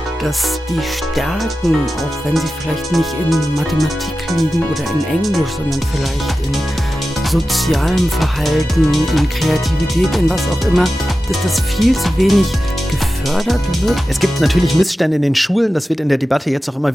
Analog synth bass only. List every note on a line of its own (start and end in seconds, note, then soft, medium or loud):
0.00 1.96 B1 medium
1.98 3.64 C#2 medium
3.66 5.80 F#1 medium
5.82 6.17 C#2 loud
6.20 6.52 C#2 loud
6.54 6.76 C#2 loud
6.78 7.13 C#2 medium
7.16 7.48 C#2 loud
7.50 7.72 B1 loud
7.74 8.09 B1 loud
8.12 8.44 B1 loud
8.46 8.68 B1 medium
8.70 9.05 B1 medium
9.08 9.40 B1 loud
9.42 9.64 B1 loud
9.66 10.01 C#2 loud
10.04 10.36 C#2 loud
10.38 10.60 C#2 loud
10.62 10.97 C#2 medium
11.00 11.32 C#2 loud
11.34 11.56 F#1 loud
11.58 11.93 F#1 loud
11.96 12.28 F#1 loud
12.30 12.52 F#1 loud
12.54 13.00 F#1 medium
13.02 13.22 F#1 medium
13.50 13.85 C#2 loud
13.88 14.20 C#2 loud
14.22 14.44 C#2 loud
14.46 14.81 C#2 medium